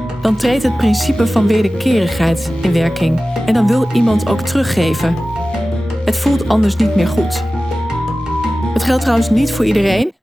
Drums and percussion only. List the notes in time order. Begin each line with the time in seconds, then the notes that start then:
0.08 high bongo, high conga, high timbale, long guiro
0.28 high bongo, high conga, high timbale
0.45 high bongo, high conga, high timbale, short guiro, claves
0.64 high conga, short guiro
0.82 high bongo, high conga, high timbale, long guiro
1.00 high bongo, high conga, high timbale, claves
1.17 high bongo, low bongo, high conga, short guiro
1.36 high bongo, high conga, high timbale, short guiro
1.54 high bongo, high timbale, long guiro, claves
1.72 high bongo, high conga
1.90 high bongo, high conga, high timbale, short guiro
2.08 high timbale, short guiro, claves
2.27 high bongo, high conga, long guiro
2.45 high bongo, low conga, high timbale
2.63 high bongo, low bongo, low conga, high timbale, short guiro, claves
2.82 high bongo, low conga, short guiro
2.99 high bongo, high conga, high timbale, long guiro
3.18 high bongo, high conga, high timbale
3.36 high bongo, high conga, high timbale, short guiro, claves
3.54 high conga, short guiro
3.72 high bongo, high conga, high timbale, long guiro
3.90 high bongo, high conga, high timbale, claves
4.09 high bongo, low bongo, high conga, low timbale, short guiro
4.26 high bongo, high conga, high timbale, short guiro
4.44 high bongo, high conga, high timbale, long guiro, claves
4.63 high bongo, high conga
4.80 high bongo, high conga, high timbale, short guiro
4.99 high conga, low conga, high timbale, short guiro, claves
5.17 high bongo, high conga, low conga, long guiro
5.35 high bongo, high conga, high timbale
5.53 high bongo, low bongo, high conga, high timbale, low timbale, short guiro, claves
5.72 high bongo, high conga, short guiro
5.90 high bongo, high conga, high timbale, long guiro
6.08 high bongo, high conga, high timbale
6.26 high bongo, high conga, high timbale, short guiro, claves
6.45 high conga, short guiro
6.63 high bongo, high conga, high timbale, long guiro
6.80 high bongo, high conga, high timbale, claves
6.98 high bongo, low bongo, high conga, low timbale, short guiro
7.16 high bongo, high conga, high timbale, short guiro
7.35 high bongo, high conga, high timbale, long guiro, claves
7.53 high bongo, high conga
7.71 high bongo, high conga, high timbale, short guiro
7.90 high conga, low conga, high timbale, short guiro, claves
8.08 high bongo, high conga, low conga, long guiro
8.26 high bongo, high conga, high timbale
8.44 high bongo, low bongo, high conga, high timbale, low timbale, short guiro, claves
8.63 high bongo, high conga, short guiro
8.80 high bongo, high conga, high timbale, long guiro
8.98 high bongo, high conga, high timbale
9.16 high bongo, high conga, high timbale, short guiro, claves
9.35 high conga, short guiro
9.53 high bongo, high conga, high timbale, long guiro
9.71 high bongo, high conga, high timbale, claves
9.89 high bongo, low bongo, high conga, low timbale, short guiro